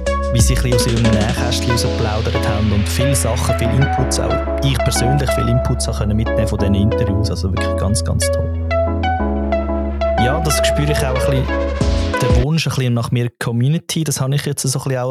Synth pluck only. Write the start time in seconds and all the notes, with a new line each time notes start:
0.07 C#5
0.72 B4
1.05 C#5
1.70 B4
2.35 C#5
3.00 C#5
3.49 E5
3.82 F#5
4.30 E5
4.79 E5
4.96 F#5
5.29 E5
6.26 C#5
6.91 B4
7.57 C#5
8.22 C#5
8.71 E5
9.03 F#5
9.52 E5
10.01 E5
10.18 F#5
10.50 E5
11.16 C#5
11.48 C#5
12.13 B4